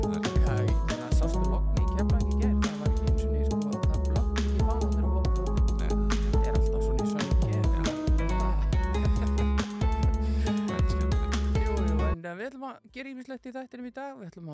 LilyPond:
<<
  \new Staff \with { instrumentName = "Nylon-string guitar" } { \time 4/4 \key cis \minor \tempo 4 = 138 <gis gis'>8 <fis fis'>4 <e e'>8 <dis' dis''>8. <e e'>16 <fis fis'>8 r8 | <fis fis'>8 <gis gis'>4 <gis gis'>4 <a a'>4. | <gis gis'>8 <fis fis'>4 <gis gis'>4 <a a'>8 <gis gis'>8 <fis fis'>8 | <fis fis'>8 <gis gis'>4 <gis gis'>4 <a a'>4. |
<gis gis'>8 <fis fis'>4 <e e'>8 <dis' dis''>8. <e e'>16 <fis fis'>8 r8 | <fis fis'>8 <gis gis'>4 <gis gis'>4 <a a'>4. | <gis gis'>8 <fis fis'>4 <gis gis'>4 <a a'>8 <gis gis'>8 <fis fis'>8 | }
  \new Staff \with { instrumentName = "808-style bass" } { \clef bass \time 4/4 \key cis \minor r8. gis,,16 gis,8 gis,,8 r8 gis,,4. | cis,8. cis,16 cis,4 r8 cis,8 cis,4 | r8. cis,16 cis,8 cis,4 cis,4. | gis,,8. gis,,16 gis,,4. gis,,8 gis,,4 |
r8. gis,,16 gis,8 gis,,8 r8 gis,,4. | cis,8. cis,16 cis,4 r8 cis,8 cis,4 | r8. cis,16 cis,8 cis,4 cis,4. | }
  \new DrumStaff \with { instrumentName = "Drums" } \drummode { \time 4/4 hh16 hh16 <hc hh sn>16 <hh bd>16 hh16 hh16 <hho bd>8 <hc hh sn>16 hh16 <hh bd>16 hh16 hh16 hh8. | <hh bd>16 hh16 hh16 <hh bd>16 hh16 hh16 hh8 <hc hh sn>16 hh16 <hh bd>16 hh16 <hh bd>16 hh8. | hh16 hh16 hh16 <hh bd>16 hh16 hh16 <hho bd>8 <hc hh sn>16 hh16 <hh bd>16 hh16 hh16 hh8. | <hh bd>16 hh16 hh16 <hh bd>16 hh16 hh16 hh8 <hc hh sn>16 hh16 <hh bd>16 hh16 <hh bd>16 hh8. |
hh16 hh16 <hc hh sn>16 <hh bd>16 hh16 hh16 <hho bd>8 <hc hh sn>16 hh16 <hh bd>16 hh16 hh16 hh8. | <hh bd>16 hh16 hh16 <hh bd>16 hh16 hh16 hh8 <hc hh sn>16 hh16 <hh bd>16 hh16 <hh bd>16 hh8. | hh16 hh16 hh16 <hh bd>16 hh16 hh16 <hho bd>8 <hc hh sn>16 hh16 <hh bd>16 hh16 hh16 hh8. | }
>>